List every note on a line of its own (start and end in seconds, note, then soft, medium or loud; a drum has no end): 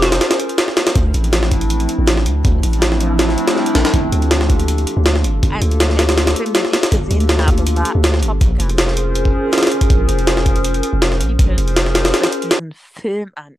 0.00 0.20 F1 medium
0.00 0.20 C#4 medium
0.00 0.20 F4 medium
0.00 0.20 G#4 medium
0.00 0.20 A#4 medium
0.00 0.20 C5 medium
0.00 snare loud
0.00 closed hi-hat medium
0.12 snare loud
0.12 closed hi-hat medium
0.21 snare loud
0.21 closed hi-hat medium
0.31 snare loud
0.31 closed hi-hat medium
0.40 closed hi-hat medium
0.49 closed hi-hat soft
0.58 snare loud
0.58 closed hi-hat medium
0.68 snare soft
0.77 snare loud
0.77 closed hi-hat medium
0.87 snare loud
0.87 closed hi-hat medium
0.95 1.12 D2 loud
0.95 1.87 F3 medium
0.95 1.86 A3 medium
0.95 1.87 C4 medium
0.95 1.86 D4 medium
0.95 1.86 E4 medium
0.95 kick loud
0.95 closed hi-hat medium
1.14 1.87 A1 medium
1.14 closed hi-hat medium
1.24 closed hi-hat soft
1.33 snare loud
1.33 closed hi-hat medium
1.43 snare medium
1.51 kick loud
1.51 closed hi-hat medium
1.61 closed hi-hat soft
1.70 closed hi-hat medium
1.80 closed hi-hat soft
1.89 closed hi-hat medium
1.99 2.28 A1 medium
2.07 snare loud
2.07 closed hi-hat loud
2.17 snare soft
2.26 2.43 D2 medium
2.26 closed hi-hat medium
2.45 2.62 D2 loud
2.45 3.36 F3 medium
2.45 3.36 A3 medium
2.45 3.36 C4 medium
2.45 3.36 D4 medium
2.45 3.36 E4 medium
2.45 kick loud
2.45 closed hi-hat medium
2.63 3.36 A1 medium
2.63 closed hi-hat medium
2.73 closed hi-hat soft
2.82 snare loud
2.82 closed hi-hat medium
2.92 snare soft
3.00 closed hi-hat medium
3.19 snare loud
3.19 closed hi-hat medium
3.29 snare soft
3.38 closed hi-hat medium
3.48 snare loud
3.48 closed hi-hat medium
3.56 snare soft
3.66 closed hi-hat medium
3.75 3.84 A1 loud
3.75 snare loud
3.75 closed hi-hat medium
3.85 snare loud
3.85 closed hi-hat medium
3.94 4.11 G1 loud
3.94 4.85 A#3 medium
3.94 4.85 D4 medium
3.94 4.85 F4 medium
3.94 4.85 G4 medium
3.94 4.85 A4 medium
3.94 kick loud
3.94 closed hi-hat medium
4.12 4.86 D2 medium
4.12 closed hi-hat medium
4.22 closed hi-hat soft
4.31 snare loud
4.31 closed hi-hat medium
4.41 snare medium
4.50 kick medium
4.50 closed hi-hat medium
4.60 closed hi-hat soft
4.68 closed hi-hat medium
4.78 closed hi-hat soft
4.87 closed hi-hat medium
4.97 5.26 D2 medium
5.06 snare loud
5.06 closed hi-hat medium
5.15 snare soft
5.24 5.41 G1 medium
5.24 closed hi-hat medium
5.43 5.60 G1 loud
5.43 6.34 A#3 medium
5.43 6.34 D4 medium
5.43 6.34 F4 medium
5.43 6.34 G4 medium
5.43 6.34 A4 loud
5.43 kick loud
5.43 closed hi-hat medium
5.62 6.35 D2 medium
5.62 closed hi-hat medium
5.71 closed hi-hat soft
5.80 snare loud
5.80 closed hi-hat medium
5.90 snare soft
5.99 snare loud
5.99 closed hi-hat medium
6.09 snare loud
6.09 closed hi-hat medium
6.18 snare loud
6.18 closed hi-hat medium
6.27 snare loud
6.27 closed hi-hat medium
6.36 closed hi-hat medium
6.46 closed hi-hat soft
6.55 snare loud
6.55 closed hi-hat loud
6.65 snare soft
6.73 snare loud
6.73 closed hi-hat medium
6.83 snare loud
6.83 closed hi-hat medium
6.92 7.09 G1 loud
6.92 7.83 A#3 medium
6.92 7.83 D4 medium
6.92 7.83 F4 medium
6.92 7.83 G4 medium
6.92 7.83 A4 medium
6.92 kick loud
6.92 closed hi-hat medium
7.11 7.84 D2 medium
7.11 closed hi-hat medium
7.20 closed hi-hat soft
7.29 snare loud
7.29 closed hi-hat medium
7.39 snare medium
7.48 kick loud
7.48 closed hi-hat medium
7.58 closed hi-hat soft
7.67 closed hi-hat medium
7.76 closed hi-hat soft
7.85 closed hi-hat medium
7.95 8.24 D2 loud
8.04 snare loud
8.04 closed hi-hat medium
8.14 snare soft
8.22 8.39 G1 medium
8.22 closed hi-hat medium
8.41 8.58 A#1 loud
8.41 9.32 C#4 medium
8.41 9.32 F4 medium
8.41 9.32 G#4 medium
8.41 9.32 A#4 medium
8.41 9.32 C5 medium
8.41 kick loud
8.41 closed hi-hat medium
8.60 9.33 F1 medium
8.60 closed hi-hat medium
8.70 closed hi-hat soft
8.78 snare loud
8.78 closed hi-hat medium
8.88 snare soft
8.97 closed hi-hat medium
9.15 closed hi-hat medium
9.25 kick medium
9.53 snare medium
9.53 closed hi-hat medium
9.58 snare medium
9.58 closed hi-hat medium
9.63 snare medium
9.63 closed hi-hat medium
9.67 snare medium
9.67 closed hi-hat medium
9.72 closed hi-hat medium
9.81 kick loud
9.81 closed hi-hat medium
9.90 10.07 A#1 loud
9.90 10.81 C#4 medium
9.90 10.81 F4 medium
9.90 10.81 G#4 medium
9.90 10.81 A#4 medium
9.90 10.81 C5 loud
9.90 kick loud
9.90 closed hi-hat medium
10.09 10.82 F1 medium
10.09 closed hi-hat medium
10.19 closed hi-hat soft
10.27 snare loud
10.27 closed hi-hat medium
10.37 snare medium
10.46 kick loud
10.46 closed hi-hat medium
10.56 closed hi-hat soft
10.64 closed hi-hat medium
10.74 closed hi-hat soft
10.83 closed hi-hat medium
10.93 11.22 F1 medium
11.02 snare loud
11.02 closed hi-hat medium
11.12 snare soft
11.20 11.37 A#1 medium
11.20 closed hi-hat medium
11.39 11.56 A#1 loud
11.39 12.13 C#4 medium
11.39 12.13 F4 medium
11.39 12.13 G#4 medium
11.39 12.13 A#4 medium
11.39 12.13 C5 medium
11.39 kick loud
11.39 closed hi-hat loud
11.58 12.12 F1 medium
11.58 closed hi-hat medium
11.68 closed hi-hat soft
11.76 snare loud
11.76 closed hi-hat medium
11.86 snare soft
11.95 snare loud
11.95 closed hi-hat medium
12.05 snare loud
12.05 closed hi-hat medium
12.14 snare loud
12.14 closed hi-hat medium
12.23 snare loud
12.23 closed hi-hat medium
12.32 closed hi-hat medium
12.42 closed hi-hat soft
12.51 snare loud
12.51 closed hi-hat medium